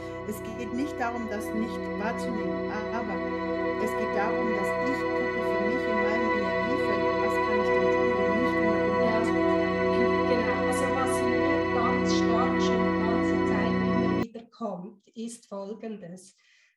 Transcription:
Already playing: B1 F#2 B2 F#3 E4 F#4 B4 E5

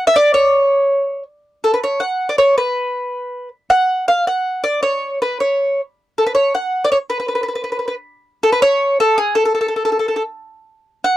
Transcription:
0.07 E5
0.16 D5
0.34 C#5
1.64 A4
1.74 B4
1.84 C#5
2.00 F#5
2.29 D5
2.38 C#5
2.58 B4
3.70 F#5
4.08 F5
4.27 F#5
4.64 D5
4.83 C#5
5.22 B4
5.40 C#5
6.18 A4
6.27 B4
6.35 C#5
6.55 F#5
6.84 D5
6.92 C#5
7.10 B4
7.20 B4
7.28 B4
7.35 B4
7.43 B4
7.48 B4
7.55 B4
7.64 B4
7.72 B4
7.79 B4
7.88 B4
8.43 A4
8.52 B4
8.62 C#5
9.00 A4
9.18 G#4
9.35 A4
9.45 A4
9.55 A4
9.61 A4
9.68 A4
9.76 A4
9.85 A4
9.92 A4
9.99 A4
10.08 A4
10.16 A4
11.04 F#5

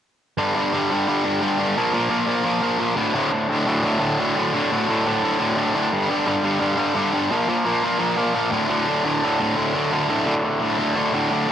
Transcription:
0.37 G2 D3 G3
0.54 G2 D3 G3
0.73 G2 D3 G3
0.91 G2 D3 G3
1.08 G2 D3 G3
1.25 G2 D3 G3
1.42 G2 D3 G3
1.59 G2 D3 G3
1.77 A#2 F3 A#3
1.93 A#2 F3 A#3
2.10 A#2 F3 A#3
2.27 A#2 F3 A#3
2.45 A#2 F3 A#3
2.62 A#2 F3 A#3
2.79 A#2 F3 A#3
2.95 D2 A2 D3
3.14 D2 A2 D3
3.32 D2 A2 D3
3.49 D2 A2 D3
3.66 D2 A2 D3
3.84 D2 A2 D3
4.00 D2 A2 D3
4.19 D2 A2 D3
4.36 D2 A2 D3
4.54 D2 A2 D3
4.71 D2 A2 D3
4.88 D2 A2 D3
5.05 D2 A2 D3
5.23 D2 A2 D3
5.39 D2 A2 D3
5.56 D2 A2 D3
5.74 D2 A2 D3
5.93 G2 D3 G3
6.10 G2 D3 G3
6.27 G2 D3 G3
6.44 G2 D3 G3
6.61 G2 D3 G3
6.77 G2 D3 G3
6.95 G2 D3 G3
7.13 G2 D3 G3
7.31 A#2 F3 A#3
7.48 A#2 F3 A#3
7.66 A#2 F3 A#3
7.83 A#2 F3 A#3
7.99 A#2 F3 A#3
8.17 A#2 F3 A#3
8.34 A#2 F3 A#3
8.51 D2 A2 D3
8.69 D2 A2 D3
8.87 D2 A2 D3
9.04 D2 A2 D3
9.23 D2 A2 D3
9.40 D2 A2 D3
9.56 D2 A2 D3
9.74 D2 A2 D3
9.92 D2 A2 D3
10.09 D2 A2 D3
10.26 D2 A2 D3
10.44 D2 A2 D3
10.60 D2 A2 D3
10.78 D2 A2 D3
10.96 D2 A2 D3
11.13 D2 A2 D3
11.31 D2 A2 D3
11.48 G2

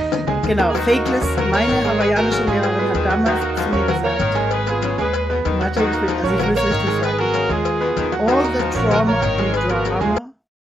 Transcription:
Already playing: D#2 D#4 D#5 D#6
0.12 cowbell, low bongo, low conga, maracas
0.27 C#2 G#3 G#4 G#5, low bongo, low conga
0.43 D#2, cowbell, low bongo, low conga, maracas
0.59 A#3 A#4 A#5, cowbell, low bongo, low conga, maracas
0.69 G#4
0.75 D#3 F#3 D#4 F#4 F#5, cowbell, maracas
0.90 A#3 A#4 A#5, high conga
1.06 F3, cowbell, high conga, maracas
1.21 D#2 C#4 F#4 A#4 C#5 C#6, high conga, maracas
1.37 F#3 F#4 A#4 F#5, cowbell, high conga, low conga, maracas
1.53 A#3 A#4 C#5 A#5, maracas
1.68 G#1 D#3, cowbell, high conga, maracas
1.84 G#3 G#4 G#5, cowbell, maracas
2.00 G#4 B4, cowbell, maracas
2.16 B3 F#4 G#4 A#4, cowbell, high conga, maracas
2.31 C#3, cowbell, high conga, maracas
2.47 G#2 G#3 F4 G#4 G#5, maracas
2.63 cowbell, maracas
2.78 B2 B3 B4 B5, high conga
2.94 D#2 D#3, cowbell, high conga, maracas
3.10 F#4 F#5 F#6, cowbell, high conga, maracas
3.26 D#3 F#3 D#4 F#4 F#5, cowbell, high conga, maracas
3.41 A#3 A#4 A#5, high conga, maracas
3.57 F3, cowbell, high conga, maracas
3.72 D#2 C#4 F#4 A#4 C#5 C#6, high conga, maracas
3.88 F#3 F#4 A#4 F#5, cowbell, high conga, low conga, maracas
4.04 A#3 A#4 C#5 A#5, high conga
4.19 G#1 D#3, cowbell, high conga, maracas
4.35 G#3 G#4 G#5, cowbell, high conga, maracas
4.51 G#4 B4, cowbell, high conga, maracas
4.67 B3 F4 G#4 B4 B5, cowbell, high conga, maracas
4.82 C#3, cowbell, high conga, maracas
4.98 D#2 G#3 G#4 B4 G#5, maracas
5.13 cowbell, high conga, maracas
5.29 B2 B3 B4 B5, high conga
5.45 D#2 D#3, cowbell, high conga, maracas
5.61 F#4 F#5 F#6, cowbell, high conga, maracas
5.76 D#3 F#3 D#4 F#4 F#5, cowbell, high conga, maracas
5.92 A#3 A#4 A#5, high conga, maracas
6.08 F3, cowbell, high conga, maracas
6.23 A#1 C#4 F#4 A#4 C#5 C#6, high conga, maracas
6.39 F#3 F#4 A#4 F#5, cowbell, high conga, low conga, maracas
6.55 A#3 A#4 C#5 A#5, maracas
6.71 G#1 D#3, cowbell, high conga, maracas
6.87 G#3 G#4 G#5, cowbell, high conga, maracas
7.03 G#4 B4, cowbell, high conga, maracas
7.18 B3 F#4 G#4 A#4, cowbell, high conga
7.33 C#3, cowbell, high conga, maracas
7.49 D#2 G#3 F4 G#4 G#5, maracas
7.65 cowbell, maracas
7.80 B2 B3 B4 B5, high conga
7.96 D#2 D#3, cowbell, high conga, maracas
8.12 F#4 F#5 F#6, cowbell, high conga, maracas
8.27 D#3 F#3 D#4 F#4 F#5, cowbell, high conga, maracas
8.43 A#3 A#4 A#5, high conga, maracas
8.59 F3, cowbell, high conga, maracas
8.75 A#1 C#4 F#4 A#4 C#5 C#6, high conga, maracas
8.91 F#3 F#4 A#4 F#5, cowbell, high conga, low conga, maracas
9.07 A#3 A#4 C#5 A#5, high conga, low conga
9.22 G#1 D#3, cowbell, high conga, maracas
9.38 G#3 G#4 G#5, cowbell, maracas
9.54 G#4 B4, cowbell, high conga, maracas
9.69 B3 F#4 A#4 B4 B5, cowbell, high conga, maracas
9.85 C#3, cowbell, high conga, maracas
9.95 A#4
10.00 D#2 G#3 F4 G#4 G#5, maracas
10.06 high conga

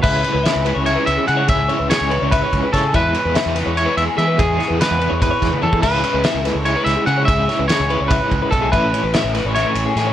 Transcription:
0.03 C#2 C#3 G#3 C#4 E4 B4 E5, kick, crash
0.23 G#3 C#4 E4 C#5, ride
0.34 C#2 B4
0.44 C#3 G#3 C#4 E4 E5, snare, ride
0.56 C#2
0.65 G#3 C#4 E4 B4, ride
0.75 C#2 C#5
0.85 C#5 E5, ride
0.95 B4
1.06 C#2 E5, ride
1.18 G#4
1.27 C#3 G#3 C#4 E4 G#4 F#5, ride
1.37 C#5
1.47 C#2 C#3 G#3 C#4 E4 G#4 E5, kick, ride
1.68 G#3 C#4 E4 C#5, ride
1.79 C#2 B4
1.89 C#3 G#3 C#4 E4 G#4 C#5, snare, ride
2.01 C#2
2.10 G#3 C#4 E4 B4, ride
2.22 C#2 C#5
2.31 B4 E5, kick, ride
2.43 C#5
2.53 C#2, kick, ride
2.63 B4
2.72 C#3 G#3 C#4 E4 A4 C#5, kick, snare, ride
2.84 G#4
2.93 E2 E3 G#3 B3 E4 B4 E5, kick, ride
3.14 G#3 B3 E4 C#5, ride
3.25 E2 B4
3.35 E3 G#3 B3 E4 E5, snare, ride
3.46 E2
3.55 G#3 B3 E4 B4, snare, ride
3.66 E2 C#5
3.75 C#5 E5, ride
3.86 B4
3.97 E2 E5, ride
4.06 G#4
4.17 E3 G#3 B3 E4 G#4 E5, ride
4.28 B4
4.38 E2 E3 G#3 B3 E4 G#4, kick, ride
4.58 G#3 B3 E4 C#5, snare, ride
4.68 E2 B4
4.78 E3 G#3 B3 E4 G#4 B4, snare, ride
4.91 E2
4.99 G#3 B3 E4 B4, ride
5.10 E2 C#5
5.20 B4 E5, kick, ride
5.31 C#5
5.42 E2, kick, snare, ride
5.51 B4, high tom
5.61 E3 G#3 B3 E4 A4 C#5, mid tom
5.73 G#4, kick
5.82 C#2 C#3 G#3 C#4 E4 B4 E5, kick, ride, crash
6.03 G#3 C#4 E4 C#5, ride
6.14 C#2 B4
6.23 C#3 G#3 C#4 E4 E5, snare, ride
6.35 C#2
6.44 G#3 C#4 E4 A4 B4, snare, ride
6.55 C#2 C#5
6.65 C#5 E5, ride
6.76 B4
6.85 C#2 E5, snare, ride
6.97 G#4
7.06 C#3 G#3 C#4 E4 G#4 F#5, ride
7.18 C#5
7.25 C#2 C#3 G#3 C#4 E4 G#4 E5, kick, ride
7.47 G#3 C#4 E4 C#5, snare, ride
7.59 C#2 B4
7.68 C#3 G#3 C#4 E4 G#4 C#5, snare, ride
7.80 C#2
7.88 G#3 C#4 E4 B4, ride
8.00 C#2 C#5
8.08 B4 E5, kick, ride
8.22 C#5
8.31 C#2, kick, ride
8.43 B4
8.51 B1 C#3 G#3 C#4 E4 A4 C#5, kick, ride
8.62 G#4
8.71 A1 A2 E3 A3 C#4 E4 B4 E5, kick, ride
8.91 A3 C#4 E4 C#5, ride
9.04 A1 B4
9.12 E3 A3 C#4 E4 E5, snare, ride
9.24 A1
9.34 A3 C#4 E4 B4, snare, ride
9.45 A1 C#5
9.55 C#5 E5, snare, ride
9.66 B4
9.75 A1, ride
9.86 G#4
9.95 A2 E3 A3 C#4 E4 G#4, snare, ride
10.07 C#5

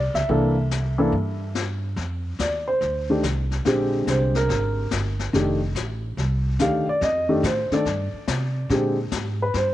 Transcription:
Already playing: C2 D5
0.14 C#2 E5, snare
0.29 C2 E3 A#3 D4 A4, brush sweep, kick
0.71 snare, hi-hat pedal
0.98 E3 A#3 D4 A4
1.12 G2, brush sweep, kick
1.55 snare, hi-hat pedal
1.96 F2, brush sweep, kick, snare
2.39 D#2 D5, kick, snare, hi-hat pedal
2.68 C5
2.81 D2, brush sweep, kick, snare
3.10 D#3 A3 D4 G4
3.23 C2, kick, snare, hi-hat pedal
3.51 snare
3.65 A#1 D3 G#3 C4 G4, brush sweep, kick, snare
4.07 C2 C5, kick, snare, hi-hat pedal
4.35 A#4, snare
4.49 G#1, brush sweep, kick, snare
4.91 G1, kick, snare, hi-hat pedal
5.19 snare
5.33 F1 D#3 A3 D4 G4, brush sweep, kick, snare
5.75 A1, kick, snare, hi-hat pedal
6.17 C2, brush sweep, kick, snare
6.59 D2 D#3 A3 D4 G4 F5, kick, snare, hi-hat pedal
6.87 D5, muted upright bass stroke
7.01 F2 D#5, brush sweep, kick, snare
7.29 D#3 A3 D4 G4
7.43 A2 C5, kick, snare, hi-hat pedal
7.71 D#3 A3 D4 A4 D5, muted upright bass stroke, snare
7.85 G2, brush sweep, kick, snare
8.13 muted upright bass stroke
8.28 C3, kick, snare, hi-hat pedal
8.69 A#2 D3 G#3 C4 G4, brush sweep, kick, snare
9.12 G#2, kick, snare, hi-hat pedal
9.42 B4
9.54 G2 C5, brush sweep, kick, snare

